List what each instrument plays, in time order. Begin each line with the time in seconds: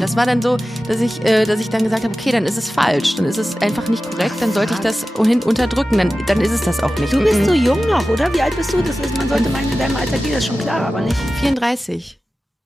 0.04 tine electric piano B2 D#3 F#3, string section G#3 F#4 A#4, closed hi-hat
0.09 tine electric piano G#3 A#3
0.25 closed hi-hat
0.42 closed hi-hat
0.59 open hi-hat
0.76 closed hi-hat
0.85 closed hi-hat
0.93 closed hi-hat
1.11 closed hi-hat
1.28 open hi-hat
1.37 closed hi-hat
1.45 closed hi-hat
1.62 closed hi-hat
1.80 closed hi-hat
1.97 open hi-hat
2.14 closed hi-hat
2.23 closed hi-hat
2.31 closed hi-hat
2.48 closed hi-hat
2.65 open hi-hat
2.74 closed hi-hat
2.80 tine electric piano F3 A3 C4, string section F3 D4 E4 C5, closed hi-hat
2.84 tine electric piano D4 E4
3.00 closed hi-hat
3.17 closed hi-hat
3.35 open hi-hat
3.52 closed hi-hat
3.61 closed hi-hat
3.69 closed hi-hat
3.86 closed hi-hat
4.04 open hi-hat
4.12 closed hi-hat
4.21 closed hi-hat
4.38 closed hi-hat
4.55 closed hi-hat
4.73 open hi-hat
4.90 closed hi-hat
4.99 closed hi-hat
5.07 closed hi-hat
5.16 closed hi-hat
5.24 closed hi-hat
5.33 closed hi-hat
5.42 open hi-hat
5.51 closed hi-hat
5.59 sub bass C2, string section C4 D#4 A#4, muted trumpet A#4, snare, closed hi-hat, riser
5.76 closed hi-hat
5.93 snare, closed hi-hat
6.01 tine electric piano D#3 G3 A#3 C4 D4, cross-stick
6.11 muted trumpet C5, closed hi-hat
6.28 sub bass D2, muted trumpet D5, snare, closed hi-hat
6.35 tine electric piano D#3 G3 A#3 C4 D4, closed hi-hat
6.45 closed hi-hat
6.62 snare, closed hi-hat
6.79 cross-stick, closed hi-hat
6.88 cross-stick, closed hi-hat
6.97 sub bass C2, muted trumpet D#5, snare, closed hi-hat
7.05 cross-stick
7.14 closed hi-hat
7.31 sub bass D#2, muted trumpet F5, snare, closed hi-hat
7.38 tine electric piano D#3 G3 A#3 C4 D4, cross-stick
7.48 closed hi-hat
7.66 muted trumpet D#5, snare, closed hi-hat
7.73 tine electric piano D#3 G3 A#3 C4 D4, closed hi-hat
7.83 closed hi-hat
7.92 cross-stick
8.00 snare, closed hi-hat
8.09 cross-stick
8.17 sub bass C2, muted trumpet D5, closed hi-hat
8.26 closed hi-hat
8.34 sub bass G1, string section F3 A#3 A5, muted trumpet C5, snare, closed hi-hat
8.52 muted trumpet A#4, snare, closed hi-hat
8.69 snare, closed hi-hat
8.76 tine electric piano A#2 D3 F3 G3 A3
8.86 snare, closed hi-hat
9.04 sub bass A1, snare, closed hi-hat
9.12 closed hi-hat
9.20 snare, closed hi-hat
9.38 snare, closed hi-hat
9.45 tine electric piano A#2 D3 F3 G3 A3
9.55 snare, closed hi-hat
9.64 closed hi-hat
9.71 sub bass G1, tine electric piano A#2 D3 F3 G3 A3, snare, closed hi-hat
9.81 snare
9.90 snare, closed hi-hat
9.99 snare
10.05 sub bass A#1, tine electric piano A#2 D3 F3 G3 A3, snare, closed hi-hat
10.16 snare
10.25 snare, open hi-hat
10.33 snare
10.40 tine electric piano A#2 D3 F3 G3 A3
10.57 tine electric piano A#2 D3 F3 G3 A3
10.75 tine electric piano A#2 D3 F3 G3 A3
10.92 tine electric piano A#2 D3 F3 G3 A3
11.07 sub bass C2, tine electric piano D#3 G3 A#3, string section G3 A#3 D4, muted trumpet A#4, kick, closed hi-hat, crash
11.13 tine electric piano D4
11.19 cross-stick
11.28 kick, closed hi-hat, cabasa
11.45 snare, closed hi-hat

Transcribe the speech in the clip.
Das war dann so, dass ich, äh, dass ich dann gesagt habe, okay, dann ist es falsch, dann ist es einfach nicht korrekt, Ach, dann sollte ich fuck. das hin unterdrücken, dann, dann ist es das auch nicht. Du bist Mhm. so jung noch, oder? Wie alt bist du? Das ist, man sollte meinen, in deinem Alter geht das schon klar, aber nicht. 34.